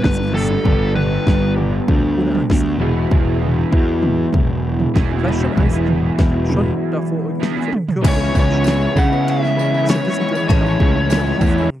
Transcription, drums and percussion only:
0.04 kick, snare, mid tom
0.19 mid tom
0.34 floor tom
0.50 mid tom
0.65 kick, floor tom
0.96 floor tom
1.27 kick, snare
1.58 floor tom
1.88 kick, floor tom
2.35 floor tom
2.50 kick, snare, mid tom
2.81 floor tom
3.11 kick, floor tom
3.42 floor tom
3.73 kick
4.02 floor tom, mid tom
4.33 kick, floor tom
4.79 floor tom
4.96 kick, snare, mid tom
5.11 mid tom
5.26 floor tom
5.41 mid tom
5.57 kick, floor tom
5.87 floor tom
6.19 kick, snare
6.49 floor tom, mid tom
7.43 snare
7.57 mid tom
7.72 mid tom
7.88 floor tom
8.04 kick, crash, ride bell, tambourine
8.19 tambourine
8.35 kick, tambourine
8.64 snare, ride bell, tambourine
8.80 tambourine
8.97 kick, tambourine
9.13 tambourine
9.28 ride bell, tambourine
9.44 snare, tambourine
9.59 tambourine
9.74 tambourine
9.89 snare, ride bell, tambourine
10.06 tambourine
10.21 snare, tambourine
10.35 tambourine
10.50 kick, ride bell, tambourine
10.66 tambourine
10.80 kick
11.10 snare, ride bell, tambourine
11.26 tambourine
11.41 kick, tambourine
11.58 tambourine

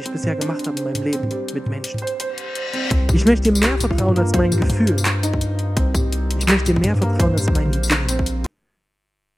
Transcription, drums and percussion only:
0.06 closed hi-hat
0.24 mid tom
0.41 closed hi-hat
0.59 closed hi-hat
0.64 closed hi-hat
0.77 closed hi-hat
0.95 closed hi-hat, mid tom
1.13 closed hi-hat
1.23 mid tom
1.31 closed hi-hat
1.48 closed hi-hat
1.66 mid tom
1.84 closed hi-hat
1.94 mid tom
1.98 closed hi-hat
2.07 closed hi-hat
2.20 closed hi-hat
2.38 closed hi-hat
2.55 closed hi-hat
2.73 closed hi-hat
2.91 kick, closed hi-hat
3.09 kick, mid tom, tambourine
3.27 closed hi-hat
3.45 closed hi-hat
3.55 tambourine
3.63 clap, closed hi-hat
3.80 closed hi-hat, mid tom, tambourine
3.91 kick
3.98 closed hi-hat
4.08 mid tom
4.16 closed hi-hat
4.34 kick, closed hi-hat
4.52 mid tom, tambourine
4.62 kick
4.70 closed hi-hat
4.87 closed hi-hat
4.98 tambourine
5.05 clap, closed hi-hat
5.23 closed hi-hat, tambourine
5.33 kick
5.41 closed hi-hat, tambourine
5.59 closed hi-hat
5.77 kick, closed hi-hat
5.95 kick, mid tom, tambourine
6.12 closed hi-hat
6.31 closed hi-hat
6.41 tambourine
6.48 clap, closed hi-hat
6.66 closed hi-hat, mid tom, tambourine
6.76 kick
6.84 closed hi-hat
6.94 mid tom
7.02 closed hi-hat
7.20 kick, closed hi-hat
7.37 mid tom, tambourine
7.48 kick
7.55 closed hi-hat
7.66 mid tom
7.73 closed hi-hat
7.83 tambourine
7.91 clap, closed hi-hat
8.09 closed hi-hat, tambourine
8.19 kick
8.26 closed hi-hat, tambourine

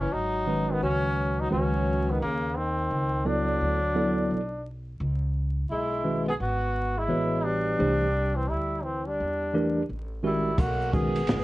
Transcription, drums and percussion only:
10.58 kick, ride, shaker
10.81 shaker
10.93 kick, high conga, shaker
11.16 ride, shaker
11.27 snare, hi-hat pedal, ride, high conga, low conga, shaker

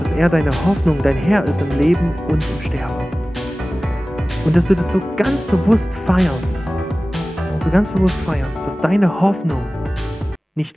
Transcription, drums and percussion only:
0.05 kick, closed hi-hat, shaker
0.17 shaker
0.29 closed hi-hat, shaker
0.40 kick, shaker
0.52 clap, closed hi-hat, shaker
0.64 closed hi-hat, shaker
0.76 kick, closed hi-hat, shaker
0.88 shaker
1.00 kick, closed hi-hat, shaker
1.12 closed hi-hat, shaker
1.23 closed hi-hat, shaker
1.35 shaker
1.47 snare, closed hi-hat, shaker
1.59 snare, shaker
1.70 snare, open hi-hat, shaker
1.82 snare, shaker
1.94 kick, closed hi-hat, shaker
2.06 shaker
2.18 closed hi-hat
2.29 kick, shaker
2.41 clap, closed hi-hat, shaker
2.53 shaker
2.65 kick, closed hi-hat, shaker
2.77 shaker
2.88 closed hi-hat, shaker
3.00 shaker
3.12 kick, closed hi-hat, shaker
3.24 shaker
3.36 clap, closed hi-hat, shaker
3.48 shaker
3.60 closed hi-hat
3.71 shaker
3.83 kick, closed hi-hat, shaker
3.95 shaker
4.07 closed hi-hat
4.18 kick, shaker
4.30 clap, closed hi-hat, shaker
4.42 shaker
4.54 kick, closed hi-hat, shaker
4.66 shaker
4.77 closed hi-hat, shaker
4.89 shaker
5.01 closed hi-hat, shaker
5.13 shaker
5.25 clap, closed hi-hat, shaker
5.37 shaker
5.48 closed hi-hat
5.60 shaker
5.72 kick, closed hi-hat, shaker
5.84 shaker
5.96 closed hi-hat
6.08 kick, shaker
6.19 clap, closed hi-hat, shaker
6.31 shaker
6.43 kick, closed hi-hat, shaker
6.55 shaker
6.66 closed hi-hat, shaker
6.78 shaker
6.90 kick, closed hi-hat, shaker
7.02 shaker
7.14 clap, closed hi-hat, shaker
7.25 shaker
7.38 closed hi-hat
7.49 shaker
7.61 kick, closed hi-hat, shaker
7.73 shaker
7.85 closed hi-hat
7.96 kick, shaker
8.08 clap, closed hi-hat, shaker
8.20 closed hi-hat, shaker
8.32 kick, closed hi-hat, shaker
8.44 shaker
9.50 kick
9.86 kick
9.97 clap
10.21 kick

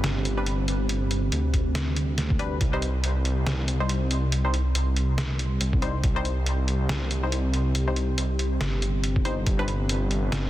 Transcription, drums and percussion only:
0.04 snare, closed hi-hat
0.25 closed hi-hat
0.46 closed hi-hat
0.68 closed hi-hat
0.89 closed hi-hat
1.11 closed hi-hat
1.32 closed hi-hat
1.54 kick, closed hi-hat
1.75 snare, closed hi-hat
1.96 closed hi-hat
2.18 snare, closed hi-hat
2.30 kick
2.39 closed hi-hat
2.61 kick, closed hi-hat
2.82 closed hi-hat
3.04 closed hi-hat
3.25 closed hi-hat
3.47 snare, closed hi-hat
3.68 closed hi-hat
3.89 closed hi-hat
4.11 closed hi-hat
4.32 closed hi-hat
4.54 closed hi-hat
4.75 closed hi-hat
4.96 closed hi-hat
5.18 snare, closed hi-hat
5.39 closed hi-hat
5.61 closed hi-hat
5.73 kick
5.82 closed hi-hat
6.04 kick, closed hi-hat
6.25 closed hi-hat
6.46 closed hi-hat
6.68 closed hi-hat
6.89 snare, closed hi-hat
7.11 closed hi-hat
7.32 closed hi-hat
7.54 closed hi-hat
7.75 closed hi-hat
7.96 closed hi-hat
8.18 closed hi-hat
8.39 closed hi-hat
8.61 snare, closed hi-hat
8.82 closed hi-hat
9.04 closed hi-hat
9.16 kick
9.25 closed hi-hat
9.46 kick, closed hi-hat
9.68 closed hi-hat
9.89 closed hi-hat
10.11 closed hi-hat
10.32 snare, closed hi-hat

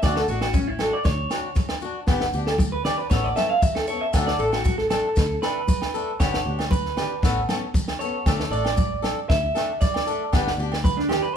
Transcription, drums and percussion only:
0.03 kick, snare, muted conga, low agogo, maracas
0.16 snare, maracas
0.28 maracas
0.41 snare, low agogo
0.54 kick, high conga, maracas
0.79 snare, high conga, low agogo, maracas
1.04 kick, snare, muted conga, maracas
1.30 snare, muted conga, low agogo, maracas
1.55 kick, snare, high conga, maracas
1.69 snare, low agogo
1.81 muted conga, maracas
2.07 kick, snare, muted conga, low agogo, maracas
2.21 snare
2.33 maracas
2.47 snare, low agogo
2.58 kick, high conga, maracas
2.85 snare, low conga, low agogo, maracas
2.99 maracas
3.11 kick, snare, muted conga, maracas
3.25 maracas
3.37 snare, muted conga, high conga, low agogo, maracas
3.62 kick, high conga, low conga, maracas
3.76 snare, low agogo
3.87 muted conga, maracas
4.13 kick, snare, muted conga, low agogo, maracas
4.28 snare
4.39 maracas
4.52 snare, low agogo, maracas
4.64 kick, high conga, maracas
4.78 snare
4.90 snare, high conga, low agogo, maracas
5.16 kick, snare, muted conga, maracas
5.43 snare, muted conga, low agogo, maracas
5.68 kick, high conga, maracas
5.82 snare, low agogo
5.95 muted conga, maracas
6.20 kick, snare, muted conga, low agogo, maracas
6.34 snare, maracas
6.59 snare, low agogo, maracas
6.71 kick, high conga, maracas
6.85 snare
6.97 snare, low conga, low agogo, maracas
7.23 kick, snare, muted conga, maracas
7.49 snare, muted conga, high conga, low agogo, maracas
7.74 kick, high conga, low conga, maracas
7.88 snare, low agogo
8.01 muted conga, maracas
8.26 kick, snare, muted conga, low agogo, maracas
8.40 snare, maracas
8.52 maracas
8.65 snare, low agogo
8.77 kick, high conga, maracas
9.04 snare, high conga, low agogo, maracas
9.30 kick, snare, muted conga, maracas
9.56 snare, low agogo, maracas
9.81 kick, snare, high conga, maracas
9.94 snare, low agogo
10.06 muted conga, maracas
10.33 kick, snare, muted conga, low agogo, maracas
10.47 snare
10.59 maracas
10.72 snare, low agogo
10.84 kick, high conga, maracas
10.99 snare
11.09 snare, low conga, low agogo, maracas
11.24 maracas

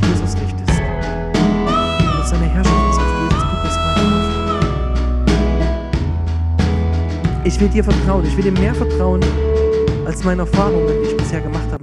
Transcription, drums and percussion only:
0.03 snare, hi-hat pedal
0.36 snare
0.68 kick, snare
1.01 snare
1.34 snare, hi-hat pedal
1.67 snare
2.00 kick, snare
2.33 snare
2.65 snare, hi-hat pedal
2.98 snare
3.31 kick, snare
3.64 snare
3.96 snare, hi-hat pedal
4.29 snare
4.46 snare
4.62 kick, snare
4.95 snare
5.27 snare, hi-hat pedal
5.61 snare
5.93 kick, snare
6.26 snare
6.59 kick, snare, hi-hat pedal
6.92 snare
7.09 snare
7.25 kick, snare
7.58 snare
7.91 kick, snare, hi-hat pedal
8.23 snare
8.40 snare
8.56 kick, snare
8.73 snare
8.89 snare
9.22 kick, snare, hi-hat pedal
9.55 snare
9.71 snare
9.87 kick, snare
10.20 snare
10.53 kick, snare, hi-hat pedal
10.86 snare
11.03 snare
11.19 kick, snare
11.52 snare

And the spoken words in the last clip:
Jesus richtest und auf seine Herrschaft und sagst, Jesus, du bist meine Hoffnung. Ich will dir vertrauen. Ich will dir mehr vertrauen als meine Erfahrungen, die ich bisher gemacht habe